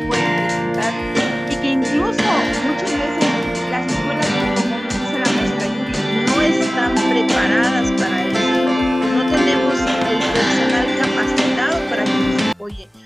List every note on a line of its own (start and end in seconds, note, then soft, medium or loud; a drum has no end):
0.00 0.11 A#3 soft
0.00 0.12 D#4 soft
0.00 0.12 A#4 soft
0.11 1.13 A#1 medium
0.11 0.81 A#2 medium
0.11 0.81 D3 medium
0.11 0.79 F3 medium
0.11 0.80 A#3 medium
0.11 0.81 D4 medium
0.11 0.81 A#4 medium
0.11 kick loud
0.11 closed hi-hat medium
0.49 closed hi-hat medium
0.80 1.16 F3 medium
0.80 1.15 A#3 medium
0.80 1.14 D4 medium
0.80 1.14 A#4 medium
0.80 closed hi-hat medium
1.15 1.85 A#2 medium
1.15 2.15 A#2 medium
1.15 1.85 D3 medium
1.15 1.83 F3 medium
1.15 1.82 A#3 medium
1.15 1.81 D4 medium
1.15 1.81 A#4 medium
1.15 kick medium
1.15 snare loud
1.15 closed hi-hat medium
1.50 closed hi-hat medium
1.82 2.17 F3 soft
1.82 2.17 A#3 soft
1.82 2.18 D4 soft
1.82 2.17 A#4 medium
1.82 closed hi-hat medium
2.18 2.36 A#2 medium
2.18 2.51 A#2 medium
2.18 2.36 D3 medium
2.18 2.36 F3 medium
2.18 2.36 A#3 medium
2.18 2.36 D4 medium
2.18 4.22 D4 medium
2.18 4.22 F4 medium
2.18 2.34 A#4 medium
2.18 4.22 A#4 medium
2.18 kick loud
2.18 crash loud
2.36 2.51 F3 soft
2.36 2.52 A#3 soft
2.36 2.53 D4 medium
2.36 2.53 A#4 medium
2.52 2.84 F3 medium
2.52 2.85 A#3 medium
2.52 2.85 D4 medium
2.52 2.85 A#4 medium
2.52 closed hi-hat medium
2.85 3.20 F3 medium
2.85 3.20 A#3 medium
2.85 3.20 D4 medium
2.85 3.21 A#4 medium
2.85 closed hi-hat medium
3.21 3.86 F2 medium
3.21 3.39 A#2 medium
3.21 3.38 D3 medium
3.21 3.37 F3 medium
3.21 3.37 A#3 medium
3.21 3.37 D4 medium
3.21 3.35 A#4 medium
3.21 snare loud
3.21 closed hi-hat medium
3.36 3.54 F3 soft
3.36 3.55 A#3 soft
3.36 3.55 D4 soft
3.36 3.54 A#4 medium
3.55 3.89 F3 medium
3.55 3.90 A#3 medium
3.55 3.90 D4 medium
3.55 3.91 A#4 medium
3.55 closed hi-hat medium
3.88 4.22 D2 medium
3.88 4.24 F3 medium
3.88 4.24 A#3 medium
3.88 4.25 D4 medium
3.88 4.25 A#4 medium
3.88 closed hi-hat medium
4.22 4.55 G2 medium
4.22 4.42 G2 medium
4.22 4.42 D3 medium
4.22 4.42 G3 medium
4.22 4.41 B3 medium
4.22 6.26 D4 medium
4.22 6.26 G4 medium
4.22 4.40 G4 medium
4.22 6.26 B4 medium
4.22 kick loud
4.22 closed hi-hat medium
4.26 4.40 D4 medium
4.41 4.57 G3 soft
4.41 4.58 B3 medium
4.41 4.58 D4 medium
4.41 4.58 G4 medium
4.56 4.92 G3 medium
4.56 4.93 B3 medium
4.56 4.93 D4 medium
4.56 closed hi-hat medium
4.60 4.93 G4 medium
4.90 5.27 G3 medium
4.90 kick medium
4.90 closed hi-hat medium
4.94 5.27 B3 medium
4.94 5.27 D4 medium
4.94 5.28 G4 medium
5.25 5.90 D2 medium
5.25 5.44 G2 medium
5.25 5.44 B3 loud
5.25 snare loud
5.25 closed hi-hat medium
5.29 5.44 D3 medium
5.29 5.45 G3 medium
5.29 5.43 D4 medium
5.29 5.43 G4 loud
5.44 5.61 G3 soft
5.44 5.61 B3 medium
5.44 5.61 D4 medium
5.44 5.61 G4 medium
5.60 5.95 G3 medium
5.60 5.95 B3 medium
5.60 closed hi-hat medium
5.64 5.95 D4 medium
5.64 5.97 G4 medium
5.93 6.26 D2 medium
5.93 6.28 G3 medium
5.93 6.28 B3 medium
5.93 6.29 D4 medium
5.93 closed hi-hat medium
5.98 6.28 G4 medium
6.27 6.60 C2 medium
6.27 6.46 C3 medium
6.27 6.46 G3 medium
6.27 6.45 C4 medium
6.27 6.46 E4 medium
6.27 8.31 E4 medium
6.27 8.30 G4 medium
6.27 6.45 G4 loud
6.27 8.30 C5 medium
6.27 6.61 G5 medium
6.27 kick loud
6.27 closed hi-hat medium
6.27 tambourine medium
6.46 6.64 C4 soft
6.46 6.63 E4 medium
6.46 6.63 G4 medium
6.61 6.95 G3 medium
6.61 6.94 E5 medium
6.61 closed hi-hat medium
6.66 6.96 C4 medium
6.66 6.97 E4 medium
6.66 6.98 G4 medium
6.96 7.30 G3 medium
6.96 7.31 C4 medium
6.96 7.31 E4 medium
6.96 7.31 G4 medium
6.96 7.29 A5 medium
6.96 closed hi-hat medium
6.96 tambourine soft
7.29 7.95 G2 medium
7.29 7.48 C3 medium
7.29 7.48 G3 medium
7.29 7.47 C4 loud
7.29 7.45 G4 medium
7.29 7.64 G5 medium
7.29 snare loud
7.29 closed hi-hat medium
7.29 tambourine loud
7.33 7.46 E4 loud
7.46 7.63 C4 soft
7.46 7.64 E4 medium
7.46 7.64 G4 medium
7.63 7.98 G3 medium
7.63 7.98 C4 medium
7.63 7.99 E4 medium
7.63 7.99 G4 medium
7.63 7.97 D5 medium
7.63 closed hi-hat medium
7.97 8.30 C2 loud
7.97 8.32 G3 medium
7.97 8.33 C4 medium
7.97 8.33 E4 medium
7.97 8.33 G4 medium
7.97 8.32 C5 medium
7.97 closed hi-hat medium
8.14 tambourine soft
8.33 8.50 F3 medium
8.33 8.50 C4 medium
8.33 10.34 F4 medium
8.33 8.50 F4 medium
8.33 10.34 A4 medium
8.33 8.50 A4 loud
8.33 10.35 C5 medium
8.33 8.66 E5 medium
8.51 8.68 C4 medium
8.51 8.67 F4 medium
8.51 8.67 A4 medium
8.67 9.01 F3 medium
8.67 9.01 C4 medium
8.67 9.01 F4 medium
8.67 9.02 A4 medium
8.67 8.99 D5 loud
9.01 9.35 F3 medium
9.01 9.35 C4 medium
9.01 9.35 F4 medium
9.01 9.34 A4 medium
9.01 9.36 A4 medium
9.34 9.52 F3 loud
9.34 9.52 C4 medium
9.34 9.67 G4 medium
9.34 kick medium
9.38 9.53 F4 medium
9.38 9.51 A4 loud
9.51 9.69 F4 medium
9.51 9.69 A4 medium
9.51 kick medium
9.55 9.69 C4 medium
9.69 10.02 F3 medium
9.69 10.03 C4 medium
9.69 10.02 F4 medium
9.69 10.03 F4 medium
9.69 10.04 A4 medium
9.86 snare medium
10.01 10.37 F3 medium
10.01 10.37 C4 medium
10.01 10.37 F4 medium
10.01 10.37 A4 medium
10.01 kick loud
10.19 snare medium
10.35 11.33 C2 medium
10.35 10.54 C3 medium
10.35 10.54 G3 medium
10.35 10.54 C4 medium
10.35 12.38 D4 medium
10.35 10.53 D4 medium
10.35 12.38 G4 medium
10.35 10.52 G4 medium
10.35 12.38 C5 medium
10.35 kick loud
10.35 crash loud
10.35 tambourine loud
10.53 10.88 C4 soft
10.53 10.86 D4 medium
10.53 10.87 G4 medium
10.69 ride medium
10.88 11.03 C4 soft
10.88 11.04 D4 medium
10.88 11.04 G4 medium
11.03 11.36 G3 medium
11.03 11.37 C4 medium
11.03 11.37 D4 medium
11.03 11.38 G4 medium
11.03 kick medium
11.03 ride medium
11.37 12.02 C2 medium
11.37 11.55 C3 loud
11.37 11.54 G3 medium
11.37 11.54 C4 medium
11.37 11.54 D4 loud
11.37 11.53 G4 loud
11.37 snare loud
11.37 ride loud
11.37 tambourine loud
11.54 11.89 C4 soft
11.54 11.87 D4 medium
11.54 11.86 G4 medium
11.72 ride medium
11.87 12.05 C4 soft
11.87 12.05 D4 medium
11.87 12.05 G4 medium
11.87 tambourine soft
12.06 12.38 B1 loud
12.06 12.39 G3 medium
12.06 12.39 C4 medium
12.06 12.40 D4 medium
12.06 12.40 G4 medium
12.06 ride medium
12.21 tambourine soft
12.38 12.53 A1 loud
12.38 12.53 A2 medium
12.38 12.53 E3 medium
12.38 12.53 A3 loud
12.38 12.53 C4 medium
12.38 12.53 E4 medium
12.38 12.53 A4 medium
12.38 12.53 C5 medium
12.38 kick loud
12.38 ride loud
12.38 tambourine medium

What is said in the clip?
pueden presentar y que incluso muchas veces las escuelas, como nos dice la maestra Yuri, no están preparadas para esto. No tenemos el personal capacitado para que nos apoye.